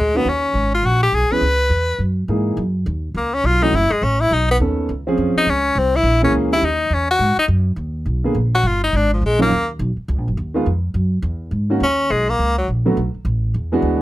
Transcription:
Already playing: upright bass D2
0.00 tenor saxophone G#3
0.15 grand piano D#3 A#3 C#4 F#4, tenor saxophone B3
0.25 upright bass D#2, tenor saxophone C#4
0.54 upright bass G#1
0.75 tenor saxophone F4
0.83 upright bass A#1, tenor saxophone F#4
1.03 tenor saxophone G4
1.12 upright bass B1, tenor saxophone G#4
1.31 grand piano E3 B3 C#4 G#4, tenor saxophone B4
1.41 upright bass C#2
1.70 upright bass E2
1.99 upright bass F#2
2.28 upright bass G#2, grand piano E3 A#3 D#4 G#4
2.57 upright bass F#2
2.86 upright bass D#2
3.14 upright bass C#2, tenor saxophone A#3
3.34 tenor saxophone C#4
3.44 upright bass B1, tenor saxophone F4
3.61 grand piano E3 A3 C#4 F#4, tenor saxophone D#4
3.73 upright bass F#1, tenor saxophone E4
3.91 tenor saxophone G#3, muted upright bass stroke
4.02 upright bass A1, tenor saxophone C#4
4.21 tenor saxophone E4
4.31 upright bass B1, tenor saxophone D#4
4.51 tenor saxophone B3
4.60 upright bass D#2, grand piano D#3 B3 C#4 A4
4.89 upright bass C#2
5.07 grand piano F3 C4 C#4 G#4
5.17 upright bass F2
5.36 tenor saxophone D#4, muted upright bass stroke
5.46 upright bass C#2, tenor saxophone C#4
5.75 upright bass C2, tenor saxophone C4
5.96 tenor saxophone E4
6.03 upright bass A#1
6.22 grand piano E3 A#3 C#4 G#4, tenor saxophone C#4
6.32 upright bass C#2
6.51 grand piano E3 C#4 D#4 G4, tenor saxophone E4
6.61 upright bass D#2, tenor saxophone D#4
6.90 upright bass E2, tenor saxophone C#4
7.11 tenor saxophone F#4
7.19 upright bass G#2
7.37 tenor saxophone D#4, muted upright bass stroke
7.48 upright bass F#2
7.76 upright bass D#2
8.06 upright bass B1
8.24 grand piano D3 A#3 B3 G#4
8.34 upright bass A#1
8.55 tenor saxophone F#4
8.63 upright bass G1, tenor saxophone F4
8.84 tenor saxophone D#4
8.93 upright bass G#1, tenor saxophone D4
9.14 tenor saxophone F3
9.21 upright bass A#1
9.26 tenor saxophone G#3
9.39 grand piano D#3 F#3 C#4 F4, tenor saxophone A#3
9.51 upright bass D#2
9.79 upright bass B1
9.96 muted upright bass stroke
10.08 upright bass C#2
10.18 upright bass A#1
10.28 upright bass F#1
10.37 upright bass D#2
10.54 grand piano D#3 G#3 B3 F4
10.66 upright bass F2
10.94 upright bass F#2
11.22 upright bass E2
11.51 upright bass G#2
11.70 grand piano D#3 A#3 C#4 F#4
11.80 upright bass D#2, tenor saxophone C#4
12.10 upright bass B1, tenor saxophone G#3
12.29 tenor saxophone A#3
12.39 upright bass C#2
12.58 tenor saxophone F#3
12.68 upright bass A#1
12.85 grand piano D3 F#3 A3 B3 F#4
12.97 upright bass B1
13.14 muted upright bass stroke
13.25 upright bass A1
13.54 upright bass E2
13.72 grand piano E3 G#3 B3 D4 F#4
13.82 upright bass D2

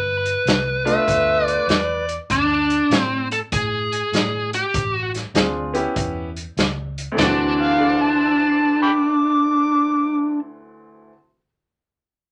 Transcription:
Already playing: fingered electric bass G1, lead electric guitar B4
0.26 closed hi-hat
0.45 fingered electric bass C2, snare, closed hi-hat
0.85 upright piano A3 B3 D4 F4, harmonica E5, closed hi-hat
1.07 fingered electric bass D2, kick, closed hi-hat
1.46 harmonica D5, closed hi-hat
1.67 fingered electric bass E2, harmonica D5, snare, closed hi-hat
2.09 closed hi-hat
2.30 fingered electric bass D2, lead electric guitar D4, kick, closed hi-hat
2.70 closed hi-hat
2.90 fingered electric bass A2, snare, closed hi-hat
2.99 lead electric guitar C4
3.31 lead electric guitar A4, closed hi-hat
3.52 fingered electric bass A2, lead electric guitar G#4, kick, closed hi-hat
3.92 closed hi-hat
4.12 fingered electric bass A2, snare, closed hi-hat
4.53 lead electric guitar G4, closed hi-hat
4.74 fingered electric bass A1, kick, closed hi-hat
4.95 lead electric guitar F#4
5.15 snare, closed hi-hat
5.34 fingered electric bass D2, upright piano C4 D4 F4 G#4, snare, closed hi-hat
5.74 upright piano B3 C#4 E4 G4, closed hi-hat
5.96 fingered electric bass E2, kick, closed hi-hat
6.37 closed hi-hat
6.57 fingered electric bass C#2, snare, closed hi-hat
6.98 closed hi-hat
7.12 upright piano D2 D3
7.18 fingered electric bass D2, upright piano E3 C4, lead electric guitar D4, snare, floor tom, splash
7.23 upright piano F#4
7.61 harmonica F5
7.80 upright piano A4
7.87 upright piano C5
7.96 upright piano E5
8.01 harmonica A5, upright piano A5
8.14 upright piano C6
8.25 upright piano E6
8.37 upright piano A6
8.49 upright piano C7
8.83 harmonica G5 B5 D6

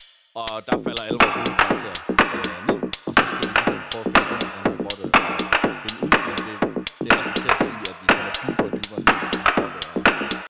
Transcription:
0.47 closed hi-hat
0.72 kick
0.86 fm bass B1
0.97 closed hi-hat
1.11 fm bass F#1
1.21 kick, clap
1.35 fm bass B1
1.46 fm bass B1, closed hi-hat
1.60 fm bass A1, clap
1.70 kick
1.85 fm bass B1
1.95 closed hi-hat
2.09 fm bass B1
2.20 kick, clap
2.34 fm bass C#2
2.44 fm bass B1, closed hi-hat
2.69 kick
2.83 fm bass B1
2.93 closed hi-hat
3.07 fm bass F#1
3.18 kick, clap
3.32 fm bass B1
3.43 fm bass B1, closed hi-hat
3.57 fm bass A1, clap
3.67 kick
3.81 fm bass B1
3.92 closed hi-hat
4.06 fm bass B1
4.16 kick, clap
4.30 fm bass C#2
4.41 fm bass B1, closed hi-hat
4.65 kick
4.80 fm bass B1
4.90 closed hi-hat
5.04 fm bass F#1
5.15 kick, clap
5.29 fm bass B1
5.39 fm bass B1, closed hi-hat
5.53 fm bass A1, clap
5.64 kick
5.78 fm bass B1
5.88 closed hi-hat
6.03 fm bass B1
6.13 kick, clap
6.27 fm bass C#2
6.38 fm bass B1, closed hi-hat
6.62 kick
6.76 fm bass B1
6.87 closed hi-hat
7.01 fm bass F#1
7.11 kick, clap
7.26 fm bass B1
7.36 fm bass B1, closed hi-hat
7.50 fm bass A1, clap
7.61 kick
7.75 fm bass B1
7.85 closed hi-hat
8.10 kick, clap
8.34 closed hi-hat
8.49 fm bass F#1
8.59 kick
8.73 fm bass B1
8.84 closed hi-hat
8.98 fm bass F#1
9.08 kick, clap
9.22 fm bass B1
9.33 fm bass B1, closed hi-hat
9.47 fm bass A1, clap
9.57 kick
9.71 fm bass B1
9.82 closed hi-hat
9.96 fm bass B1
10.06 kick, clap
10.21 fm bass C#2
10.31 fm bass B1, closed hi-hat

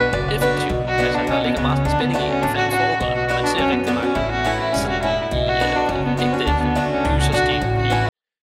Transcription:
Already playing: steel-string acoustic guitar D3 B3 D4 F#4
0.00 five-string banjo B4
0.12 upright bass F#1, steel-string acoustic guitar F#2, five-string banjo D5
0.28 five-string banjo F#4
0.41 steel-string acoustic guitar D3 B3 D4 F#4, five-string banjo B4
0.57 five-string banjo B3
0.69 upright bass B1, steel-string acoustic guitar B2
0.87 fiddle F#4
0.98 steel-string acoustic guitar D3 B3 D4 F#4, five-string banjo B3 F#4
1.15 fiddle D4
1.27 upright bass B1, steel-string acoustic guitar B2, fiddle C#4
1.45 fiddle B3
1.56 upright bass C#2, steel-string acoustic guitar C#3, fiddle B3, five-string banjo B3 F#4
1.72 fiddle C#4
1.85 upright bass D2, steel-string acoustic guitar D3, fiddle D4
2.01 fiddle B3
2.13 steel-string acoustic guitar D3 A3 D4 F#4, five-string banjo D4 F#4
2.29 fiddle C#4
2.43 upright bass A1, steel-string acoustic guitar D3, fiddle D4
2.57 fiddle F#4
2.71 steel-string acoustic guitar C#3, five-string banjo D4 F#4, fiddle F#4
3.00 upright bass B1, steel-string acoustic guitar B2
3.16 fiddle F#4
3.28 steel-string acoustic guitar D3 B3 D4 F#4, five-string banjo B3 F#4, fiddle F#4
3.44 fiddle D4
3.57 upright bass F#2, steel-string acoustic guitar F#2, fiddle C#4
3.72 fiddle B3
3.85 steel-string acoustic guitar D3 B3 D4 F#4, fiddle B3, five-string banjo B3 F#4
4.01 fiddle C#4, steel-string acoustic guitar D4 F#4
4.15 upright bass A1, steel-string acoustic guitar A2, fiddle E4
4.31 fiddle F#4
4.45 steel-string acoustic guitar E3 A3 C#4 E4, five-string banjo C#4 E4 A4
4.60 fiddle E4
4.73 upright bass E1, steel-string acoustic guitar G2, fiddle C#4
4.89 fiddle F#4
5.03 steel-string acoustic guitar A2, five-string banjo C#4 E4 A4, fiddle E4
5.31 upright bass B1, steel-string acoustic guitar B2
5.47 fiddle F#4
5.60 steel-string acoustic guitar D3 B3 D4 F#4, five-string banjo B3 F#4
5.76 fiddle D4
5.88 upright bass F#1, steel-string acoustic guitar F#2, fiddle C#4
6.05 fiddle B3
6.17 steel-string acoustic guitar D3 B3 D4 F#4, fiddle B3, five-string banjo B3 F#4
6.32 fiddle C#4, steel-string acoustic guitar D4 F#4
6.45 upright bass D2, steel-string acoustic guitar D3, fiddle D4
6.62 fiddle B3
6.75 steel-string acoustic guitar D3 A3 D4 F#4, five-string banjo D4 F#4
6.90 fiddle C#4
7.04 upright bass C#2, steel-string acoustic guitar A2, fiddle D4
7.20 fiddle F#4
7.32 upright bass B1, steel-string acoustic guitar D3 A3 D4 F#4, five-string banjo D4 F#4, fiddle F#4
7.62 upright bass A1, steel-string acoustic guitar A2
7.76 fiddle F#4
7.90 steel-string acoustic guitar E3 A3 C#4 E4, five-string banjo C#4 E4 A4
8.06 fiddle E4

